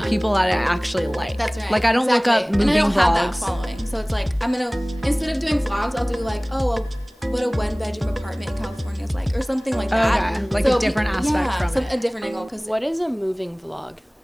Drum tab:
HH |--x---x---x-----|--x---x---x---x-|--x---x---x---x-|--x---x---x---x-|
SH |xxxxxxxxxxxx----|xxxxxxxxxxxxxxxx|xxxxxxxxxxxxxxxx|xxxxxxxxxxxxxxxx|
SD |----r-rr-r-r----|----r-rr----r---|----r-rr---r----|----r-rr----r---|
BD |----------------|o--o--o---oo----|o--o--o---o-----|o--o--o---oo----|

HH |--x---x---x-----|
SH |xxxxxxxxxxxx----|
SD |----r-rr-r-r----|
BD |o--o--o---o-----|